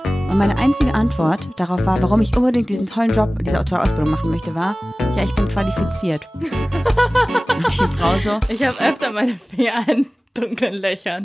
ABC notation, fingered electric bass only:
X:1
M:4/4
L:1/16
Q:1/4=79
K:F#m
V:1 name="Fingered electric bass" clef=bass
F,,,2 A,,, z C,,2 z3 A,,, B,,,2 z4 | A,,,2 C,, z A,,,3 z3 B,,,2 A,,,2 E,,, z | z2 F,,,2 A,,,2 z2 F,,,2 G,,, z4 z |]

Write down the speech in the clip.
Und meine einzige Antwort darauf war, warum ich unbedingt diesen tollen Job, diese tolle Ausbildung machen möchte, war, ja, ich bin qualifiziert. und die Frau so, Ich habe öfter meine Finger in dunklen Löchern.